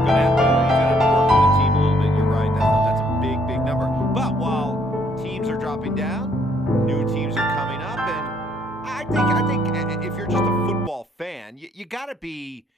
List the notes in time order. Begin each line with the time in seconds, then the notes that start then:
Already playing: F1 C2 E3 F5 A5
0.08 A3 E5 G5
0.37 D5 F5
0.50 C4
0.69 E5 G5
0.90 A4
1.00 F5 A5
1.29 G1 G5 B5
1.73 D3
2.17 A3 A4
2.60 A1 E5 A5
3.08 E2
3.55 C3
4.00 G3
4.46 A3
4.93 A4
5.39 A3
5.86 G3
6.32 C3
6.66 A1 E3
6.71 A3 C4 B4
7.37 A5 D6 F6 A6
7.97 G5 C6 E6 G6
9.08 A1 E3
9.12 G3 D4 F#6
9.17 B4 F#5 B5 D6
10.26 A1 F3 G3
10.32 C4 A4 D5 G5 D6
10.36 B5